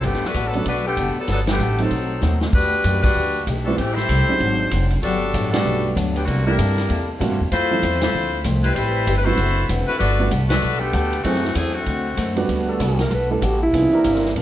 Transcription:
0.03 G1 D3 G3 A3 B3 F#4 G4, kick, ride
0.07 A4
0.14 snare
0.22 muted upright bass stroke, snare
0.27 A3 D4 F#4 B4
0.34 A1 G3 B3 F#4 A4, kick, hi-hat pedal, ride
0.47 F#3 B3 D4 A4
0.53 F#3 A3 B3 D4, ride
0.66 B1 G3 A3 B3 D4 F#4 A4 B4, kick, ride
0.87 D3 A3 B3 G4
0.96 F#1 G3 B3 F#4 A4, kick, hi-hat pedal, ride
1.16 F#3 B3 D4 A4, muted upright bass stroke
1.27 G1 G3 B3 F#4 A4, kick, snare, ride
1.32 F#3 B3 D4 A4
1.47 D3 G4, snare, ride
1.51 A3 B3
1.59 A1 G3 B3 F#4 A4, hi-hat pedal
1.78 F#3 A3 C4 D#4 A4, ride
1.82 C4
1.90 B1 B2 A3 C4 D#4, kick, ride
2.21 D#2 B2 A3 C4 D#4, snare, hi-hat pedal
2.41 snare
2.53 E2 E3 G3 A3 D4 F#4 G4 B4, kick, crash
2.84 F#2 E3 A3 D4 G4, kick, hi-hat pedal, ride
3.03 G3 D4 F#4 B4, kick, crash
3.15 D2 E3 A3 D4 G4
3.47 B1 E3 A3 D4 G4, kick, hi-hat pedal, ride
3.64 G3 A3 B3 C4 D4 E4 F#4 A4
3.76 A1 A2 E3 G3 A3 C4 G4, kick, ride
3.81 C4 E4
3.94 A3 E4 G4 C5, snare
4.09 C2 A2 G3 C4 E4, kick, hi-hat pedal, ride
4.28 F#3 G#3 C4 D4 D#4, muted upright bass stroke
4.40 G#1 G#2 F#3 C4 D4, kick, ride
4.71 F1 G#2 F#3 C4 D4, kick, hi-hat pedal, ride
4.91 ride
5.02 G1 G2 F#3 G3 B3 D4 F#4 A4, kick, ride
5.33 A1 G2 F#3 B3 D4, kick, hi-hat pedal, ride
5.52 G3 A3 B3 D4 F#4 A4, snare, ride
5.64 B1 G2 F#3 B3 D4
5.95 D2 G2 F#3 B3 D4, kick, hi-hat pedal, ride
6.15 D3 F#3 B3 G4, ride
6.26 C2 C3 D3 G3 A#3 E4 F#4 A4, kick, ride
6.46 G3 A3 A#3 D4 E4 A#4
6.56 G2 C3 A#3 E4 A4, kick, hi-hat pedal, ride
6.78 snare, ride
6.89 E2 C3 A#3 E4 A4, kick, ride
7.19 A2 C3 G3 A3 A#3 D4 E4 F#4 A4, kick, hi-hat pedal, ride
7.31 G2
7.40 E2
7.51 F2 F3 A3 C4 E4 F4 C5, kick, ride
7.71 F3 G3 A3 C4 E4
7.83 E2 F3 A3 C4 E4, kick, hi-hat pedal, ride
8.01 A3 E4 F4 C5, snare, ride
8.13 D2 F3 A3 C4 E4
8.44 C2 F3 A3 C4 E4, kick, hi-hat pedal, ride
8.63 G3 C4 E4 B4, ride
8.74 A1 G3 A3 C4 E4 G4 B4 C5, kick, ride
9.07 G1 A3 C4 G4 B4, kick, hi-hat pedal, ride
9.18 B4
9.24 F#3 A3 B3 C4 E4 F#4 C5
9.38 F#1 D3 C4 F#4 B4, kick, ride
9.68 E1 D3 C4 F#4 B4, kick, hi-hat pedal, ride
9.86 A3 E4 F#4 B4
9.97 G1 G3 A3 B3 D4 F#4 B4, kick, ride
10.02 A4
10.19 G3 A3 B3 D4 F#4
10.30 C2 G3 B3 F#4 A4, kick, hi-hat pedal, ride
10.48 A3 D4 F#4 B4, snare, ride
10.62 B1 G3 B3 F#4 A4
10.79 D3 A3 B3 G4
10.92 D2 G3 B3 F#4 A4, kick, hi-hat pedal, ride
11.13 ride
11.23 F#2 E3 F#3 A3 C4 E4 F#4 G#4 A4, kick, ride
11.34 snare
11.45 snare
11.55 E2 E3 F#3 A3 C4 E4 G#4 A4, kick, hi-hat pedal, ride
11.75 D3 A3 C4 F#4
11.85 D2 D3 A3 C4 F#4, kick, ride
12.16 F#2 D3 A3 C4 F#4, kick, hi-hat pedal, ride
12.36 G3 A3 B3 D4 F#4, ride
12.47 D2 G3 B3 F#4 A4, kick, ride
12.68 G3 B3 F#4 A4
12.79 C2 G3 A3 B3 D4 F#4 A4, kick, hi-hat pedal, ride
12.99 A#4, snare, ride
13.10 B1 G3 B3 F#4 A4 B4, kick, ride
13.30 G3 A3 B3 D4 E4 A4
13.41 A1 G3 B3 F#4 G4 A4, kick, hi-hat pedal, ride
13.63 E4
13.71 C2 C3 E3 F3 A#3 B3 C#4 D4 D#4 G#4, kick, ride
13.92 E3 A#3 C4 D4 G4 A#4, muted upright bass stroke
14.04 G1 C3 E3 A#3 D4, kick, hi-hat pedal, ride
14.15 snare
14.25 snare
14.34 A#1 C3 E3 A#3 D4, kick, ride

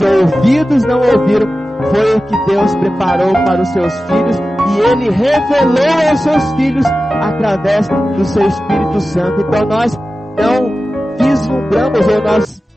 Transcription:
Already playing: G#1 D#3 C4 G#4 D#5 F5
0.07 C#5
0.32 C2 C5
0.83 A#4
1.08 D#3 C4 G#4 C5
1.79 C#2 C#5
2.33 A#5
2.58 F3 C4 G#4 G#5
3.08 G5
3.34 F2 F5
3.84 D#5
4.09 F3 C#4 G#4 C#5
4.59 C#6
4.84 C#2 A#5
5.34 G#5
5.58 F3 A#3 A#4 A#5
6.08 G#5
6.34 D#2 G5
6.85 F5
7.11 D#3 A#3 A#4 D#5
7.89 F2 G#3 C#4 G#4 C#5
8.41 G#5
8.70 D#2 A#3 C#4 E4 G5
9.24 A#4
9.48 G#1
9.52 G#4
10.38 G#3 C4 D#4 D#5
10.93 C#5
11.20 D#2 D#5
11.49 G3
11.74 D#4 D5
12.00 A#3 C5
12.28 G4 A#4

